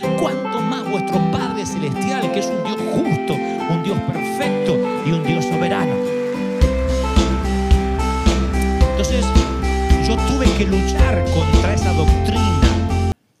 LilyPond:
<<
  \new Staff \with { instrumentName = "Clean electric guitar" } { \time 4/4 \key c \major \tempo 4 = 109 c''8. a'8. g'4 a'4 g'8 | c''8. a'8. g'4 a'4 g'8 | b'8. a'8. g'4 b'4 b'8 | c''8. a'8. g'4 a'4 g'8 |
c''8. a'8. g'4 a'4 g'8 | c''8. a'8. g'4 a'4 g'8 | }
  \new Staff \with { instrumentName = "Steel-string acoustic guitar" } { \time 4/4 \key c \major <c e g c' g'>8 <g c' g'>8 <e g c' g'>8 <g c' g'>8 <c e g c' g'>8 <g c' g'>8 <e g c' g'>8 <g c' g'>8 | <f a c' f'>8 <a c' f'>8 <f a c' f'>8 <a c' f'>8 <f a c' f'>8 <a c' f'>8 <f a c' f'>8 <a c' f'>8 | <g, d g b d'>8 <g b d'>8 <d g b d'>8 <g b d'>8 <g, d g b d'>8 <g b d'>8 <d g b d'>8 <g b d'>8 | <c g c' e'>8 <g c' e'>8 <c g c' e'>8 <g c' e'>8 <c g c' e'>8 <g c' e'>8 <c g c' e'>8 <g c' e'>8 |
<c g c' e'>8 <g c' e'>8 <c g c' e'>8 <g c' e'>8 <c g c' e'>8 <g c' e'>8 <c g c' e'>8 <g c' e'>8 | <f a c' f'>8 <a c' f'>8 <f a c' f'>8 <a c' f'>8 <f a c' f'>8 <a c' f'>8 <f a c' f'>8 <a c' f'>8 | }
  \new Staff \with { instrumentName = "Fingered electric bass" } { \clef bass \time 4/4 \key c \major r1 | r1 | r1 | c,8 c,8 c,8 c,8 c,8 c,8 c,8 c,8 |
c,8 c,8 c,8 c,8 c,8 c,8 c,8 c,8 | f,,8 f,,8 f,,8 f,,8 f,,8 f,,8 f,,8 f,,8 | }
  \new DrumStaff \with { instrumentName = "Drums" } \drummode { \time 4/4 r4 r4 r4 r4 | r4 r4 r4 r4 | r4 r4 r4 r4 | <hh bd>8 hho8 <hh bd sn>8 hho8 <hh bd>8 hho8 <hh bd sn>8 hho8 |
<hh bd>8 hho8 <hh bd sn>8 hho8 <hh bd>8 hho8 <hh bd sn>8 hho8 | <hh bd>8 hho8 <hh bd sn>8 hho8 <hh bd>8 hho8 <hh bd sn>8 hho8 | }
>>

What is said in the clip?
cuánto más vuestro Padre Celestial, que es un Dios justo, un Dios perfecto y un Dios soberano. Entonces, yo tuve que luchar contra esa doctrina